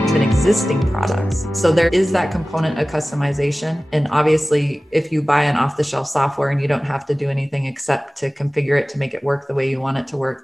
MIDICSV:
0, 0, Header, 1, 5, 480
1, 0, Start_track
1, 0, Tempo, 500000
1, 780, Time_signature, 4, 2, 24, 8
1, 8479, End_track
2, 0, Start_track
2, 0, Title_t, "String section"
2, 0, Program_c, 0, 48
2, 0, Note_on_c, 0, 45, 57
2, 0, Note_on_c, 0, 57, 58
2, 0, Note_on_c, 0, 67, 59
2, 0, Note_on_c, 0, 72, 65
2, 784, Note_off_c, 0, 57, 0
2, 787, Note_off_c, 0, 72, 0
2, 788, Note_off_c, 0, 67, 0
2, 789, Note_off_c, 0, 45, 0
2, 1420, Note_on_c, 0, 66, 61
2, 1443, Note_on_c, 0, 62, 67
2, 1647, Note_on_c, 0, 71, 71
2, 2704, Note_on_c, 0, 48, 64
2, 3045, Note_on_c, 0, 69, 70
2, 3089, Note_on_c, 0, 60, 70
2, 3468, Note_off_c, 0, 62, 0
2, 3470, Note_off_c, 0, 71, 0
2, 3472, Note_off_c, 0, 66, 0
2, 3581, Note_on_c, 0, 64, 76
2, 4623, Note_off_c, 0, 48, 0
2, 4625, Note_off_c, 0, 60, 0
2, 4634, Note_on_c, 0, 47, 71
2, 4812, Note_on_c, 0, 59, 62
2, 5397, Note_off_c, 0, 64, 0
2, 5485, Note_on_c, 0, 62, 64
2, 6539, Note_off_c, 0, 69, 0
2, 6541, Note_off_c, 0, 62, 0
2, 6545, Note_off_c, 0, 59, 0
2, 6548, Note_off_c, 0, 47, 0
2, 8479, End_track
3, 0, Start_track
3, 0, Title_t, "Felt piano"
3, 0, Program_c, 1, 0
3, 0, Control_c, 1, 64, 127
3, 0, Note_on_c, 1, 55, 90
3, 0, Note_on_c, 1, 57, 87
3, 0, Note_on_c, 1, 60, 68
3, 0, Note_on_c, 1, 64, 61
3, 68, Note_off_c, 1, 60, 0
3, 68, Note_on_c, 1, 60, 63
3, 133, Note_off_c, 1, 60, 0
3, 187, Note_off_c, 1, 57, 0
3, 187, Note_on_c, 1, 57, 92
3, 298, Note_off_c, 1, 57, 0
3, 312, Note_off_c, 1, 55, 0
3, 312, Note_on_c, 1, 55, 71
3, 375, Note_off_c, 1, 55, 0
3, 430, Note_on_c, 1, 57, 96
3, 539, Note_off_c, 1, 57, 0
3, 547, Note_on_c, 1, 60, 63
3, 658, Note_off_c, 1, 60, 0
3, 668, Note_off_c, 1, 64, 0
3, 668, Note_on_c, 1, 64, 66
3, 778, Note_off_c, 1, 64, 0
3, 786, Note_on_c, 1, 54, 86
3, 794, Control_c, 1, 64, 0
3, 898, Note_off_c, 1, 54, 0
3, 904, Note_on_c, 1, 55, 64
3, 940, Control_c, 1, 64, 127
3, 1017, Note_off_c, 1, 55, 0
3, 1029, Note_on_c, 1, 59, 67
3, 1139, Note_off_c, 1, 59, 0
3, 1147, Note_on_c, 1, 62, 62
3, 1258, Note_off_c, 1, 62, 0
3, 1267, Note_on_c, 1, 59, 68
3, 1378, Note_off_c, 1, 59, 0
3, 1382, Note_on_c, 1, 55, 86
3, 1495, Note_off_c, 1, 55, 0
3, 1509, Note_on_c, 1, 54, 66
3, 1609, Note_off_c, 1, 54, 0
3, 1623, Note_on_c, 1, 54, 87
3, 1736, Note_off_c, 1, 54, 0
3, 1744, Note_on_c, 1, 59, 70
3, 1811, Note_off_c, 1, 59, 0
3, 1863, Note_on_c, 1, 62, 60
3, 1976, Note_off_c, 1, 62, 0
3, 1983, Note_on_c, 1, 59, 64
3, 2050, Note_off_c, 1, 59, 0
3, 2103, Note_on_c, 1, 55, 86
3, 2216, Note_off_c, 1, 55, 0
3, 2350, Note_on_c, 1, 55, 92
3, 2459, Note_off_c, 1, 55, 0
3, 2472, Note_on_c, 1, 59, 70
3, 2580, Note_off_c, 1, 59, 0
3, 2592, Note_on_c, 1, 62, 63
3, 2701, Note_off_c, 1, 62, 0
3, 2705, Note_on_c, 1, 55, 84
3, 2715, Control_c, 1, 64, 0
3, 2817, Note_off_c, 1, 55, 0
3, 2828, Note_on_c, 1, 57, 66
3, 2898, Control_c, 1, 64, 127
3, 2939, Note_off_c, 1, 57, 0
3, 2947, Note_on_c, 1, 60, 69
3, 3058, Note_off_c, 1, 60, 0
3, 3073, Note_on_c, 1, 64, 62
3, 3181, Note_off_c, 1, 64, 0
3, 3187, Note_on_c, 1, 60, 66
3, 3298, Note_off_c, 1, 60, 0
3, 3302, Note_on_c, 1, 57, 84
3, 3415, Note_off_c, 1, 57, 0
3, 3427, Note_on_c, 1, 55, 62
3, 3528, Note_off_c, 1, 55, 0
3, 3542, Note_on_c, 1, 55, 83
3, 3655, Note_off_c, 1, 55, 0
3, 3667, Note_on_c, 1, 60, 74
3, 3732, Note_off_c, 1, 60, 0
3, 3787, Note_on_c, 1, 64, 62
3, 3898, Note_off_c, 1, 64, 0
3, 3907, Note_on_c, 1, 60, 63
3, 3972, Note_off_c, 1, 60, 0
3, 4035, Note_on_c, 1, 57, 82
3, 4142, Note_off_c, 1, 57, 0
3, 4145, Note_on_c, 1, 55, 74
3, 4211, Note_off_c, 1, 55, 0
3, 4272, Note_on_c, 1, 57, 91
3, 4380, Note_off_c, 1, 57, 0
3, 4397, Note_on_c, 1, 60, 64
3, 4503, Note_off_c, 1, 60, 0
3, 4518, Note_on_c, 1, 64, 60
3, 4623, Note_off_c, 1, 64, 0
3, 4626, Note_on_c, 1, 54, 74
3, 4631, Control_c, 1, 64, 0
3, 4737, Note_off_c, 1, 54, 0
3, 4747, Note_on_c, 1, 57, 60
3, 4805, Control_c, 1, 64, 127
3, 4858, Note_off_c, 1, 57, 0
3, 4863, Note_on_c, 1, 59, 66
3, 4976, Note_off_c, 1, 59, 0
3, 4990, Note_on_c, 1, 62, 63
3, 5099, Note_off_c, 1, 62, 0
3, 5102, Note_on_c, 1, 59, 66
3, 5215, Note_off_c, 1, 59, 0
3, 5218, Note_on_c, 1, 57, 85
3, 5333, Note_off_c, 1, 57, 0
3, 5337, Note_on_c, 1, 54, 61
3, 5440, Note_off_c, 1, 54, 0
3, 5455, Note_on_c, 1, 54, 80
3, 5572, Note_off_c, 1, 54, 0
3, 5578, Note_on_c, 1, 59, 66
3, 5648, Note_off_c, 1, 59, 0
3, 5696, Note_on_c, 1, 62, 57
3, 5806, Note_off_c, 1, 62, 0
3, 5821, Note_on_c, 1, 62, 63
3, 5935, Note_off_c, 1, 62, 0
3, 5945, Note_on_c, 1, 54, 78
3, 6044, Note_off_c, 1, 54, 0
3, 6058, Note_on_c, 1, 54, 86
3, 6128, Note_off_c, 1, 54, 0
3, 6185, Note_on_c, 1, 57, 84
3, 6297, Note_off_c, 1, 57, 0
3, 6311, Note_on_c, 1, 59, 56
3, 6374, Note_off_c, 1, 59, 0
3, 6431, Note_on_c, 1, 59, 81
3, 6540, Note_off_c, 1, 59, 0
3, 6552, Control_c, 1, 64, 0
3, 8479, End_track
4, 0, Start_track
4, 0, Title_t, "Cello section"
4, 0, Program_c, 2, 48
4, 0, Note_on_c, 2, 45, 84
4, 761, Note_off_c, 2, 45, 0
4, 786, Note_on_c, 2, 43, 84
4, 2679, Note_off_c, 2, 43, 0
4, 2705, Note_on_c, 2, 48, 89
4, 4599, Note_off_c, 2, 48, 0
4, 4623, Note_on_c, 2, 47, 85
4, 6518, Note_off_c, 2, 47, 0
4, 8479, End_track
5, 0, Start_track
5, 0, Title_t, "Drums"
5, 73, Note_on_c, 9, 82, 54
5, 169, Note_off_c, 9, 82, 0
5, 305, Note_on_c, 9, 36, 81
5, 401, Note_off_c, 9, 36, 0
5, 552, Note_on_c, 9, 82, 55
5, 648, Note_off_c, 9, 82, 0
5, 784, Note_on_c, 9, 36, 85
5, 880, Note_off_c, 9, 36, 0
5, 1030, Note_on_c, 9, 82, 55
5, 1126, Note_off_c, 9, 82, 0
5, 1264, Note_on_c, 9, 36, 88
5, 1360, Note_off_c, 9, 36, 0
5, 1513, Note_on_c, 9, 82, 53
5, 1609, Note_off_c, 9, 82, 0
5, 1745, Note_on_c, 9, 36, 86
5, 1841, Note_off_c, 9, 36, 0
5, 1991, Note_on_c, 9, 82, 51
5, 2087, Note_off_c, 9, 82, 0
5, 2225, Note_on_c, 9, 36, 82
5, 2321, Note_off_c, 9, 36, 0
5, 2469, Note_on_c, 9, 82, 51
5, 2565, Note_off_c, 9, 82, 0
5, 2705, Note_on_c, 9, 36, 85
5, 2801, Note_off_c, 9, 36, 0
5, 2946, Note_on_c, 9, 82, 56
5, 3042, Note_off_c, 9, 82, 0
5, 3184, Note_on_c, 9, 36, 83
5, 3280, Note_off_c, 9, 36, 0
5, 3423, Note_on_c, 9, 82, 47
5, 3519, Note_off_c, 9, 82, 0
5, 3663, Note_on_c, 9, 36, 78
5, 3759, Note_off_c, 9, 36, 0
5, 3905, Note_on_c, 9, 82, 53
5, 4001, Note_off_c, 9, 82, 0
5, 4144, Note_on_c, 9, 36, 81
5, 4240, Note_off_c, 9, 36, 0
5, 4385, Note_on_c, 9, 82, 45
5, 4481, Note_off_c, 9, 82, 0
5, 4624, Note_on_c, 9, 36, 86
5, 4720, Note_off_c, 9, 36, 0
5, 4866, Note_on_c, 9, 82, 56
5, 4962, Note_off_c, 9, 82, 0
5, 5104, Note_on_c, 9, 36, 84
5, 5200, Note_off_c, 9, 36, 0
5, 5344, Note_on_c, 9, 82, 46
5, 5440, Note_off_c, 9, 82, 0
5, 5584, Note_on_c, 9, 36, 82
5, 5680, Note_off_c, 9, 36, 0
5, 5828, Note_on_c, 9, 82, 51
5, 5924, Note_off_c, 9, 82, 0
5, 6065, Note_on_c, 9, 36, 79
5, 6161, Note_off_c, 9, 36, 0
5, 6307, Note_on_c, 9, 82, 46
5, 6403, Note_off_c, 9, 82, 0
5, 8479, End_track
0, 0, End_of_file